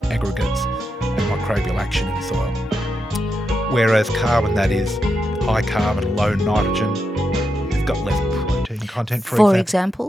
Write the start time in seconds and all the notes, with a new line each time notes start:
Already playing: D#3 B3 C#4 E4 G4 D#5 G5 G#5 A#5
0.02 A#1 C#4 B4, kick, closed hi-hat
0.25 closed hi-hat
0.41 B1 C#4 C#5, kick, closed hi-hat
0.62 D#3
0.79 A#3, closed hi-hat
1.01 B1 C#4 B4, closed hi-hat
1.18 F#1 D#3 G#4, snare, closed hi-hat
1.39 A#3, closed hi-hat
1.56 A#1 D#3 F#4, kick, closed hi-hat
1.78 C#4, closed hi-hat
1.95 F#1 C#4 A#4, kick, closed hi-hat
2.15 D#3, closed hi-hat
2.33 B1 A#3 A#4, kick, closed hi-hat
2.55 C#4, closed hi-hat
2.71 A#1 D#3 D#5, snare, closed hi-hat
2.94 A#3
3.10 G#1 G#3, closed hi-hat
3.32 A#4, closed hi-hat
3.49 G#3 A#4 C#5, kick, closed hi-hat
3.70 B3, closed hi-hat
3.88 F#4, closed hi-hat
4.09 G#1 A#4 B4, closed hi-hat
4.25 D#2 B3 G#4, snare, closed hi-hat
4.48 F#4
4.63 A#1 B3 F#4, kick, closed hi-hat
4.86 A#4, closed hi-hat
5.02 D#2 G#3 G#4 A#4, kick, closed hi-hat
5.22 B3, closed hi-hat
5.41 B1 F#4, kick, closed hi-hat
5.62 A#4, closed hi-hat
5.79 D#2 B3, snare, closed hi-hat
6.01 F#4
6.17 F#1 F#3, closed hi-hat
6.39 G#4, closed hi-hat
6.54 F#3 C#4 E4 G#4 C#5, kick, closed hi-hat
6.59 A#4
6.66 B4
6.78 B3
6.95 E4, closed hi-hat
7.15 F#1 G#4 B4, closed hi-hat
7.32 C#2 B3 G#4, snare, closed hi-hat
7.53 E4, closed hi-hat
7.71 G#1 B3 F#4, kick, closed hi-hat
7.92 G#4, closed hi-hat
8.10 C#2 F#3 G#4 B4, kick, closed hi-hat
8.30 B3, closed hi-hat
8.48 B1 E4 B4, kick, closed hi-hat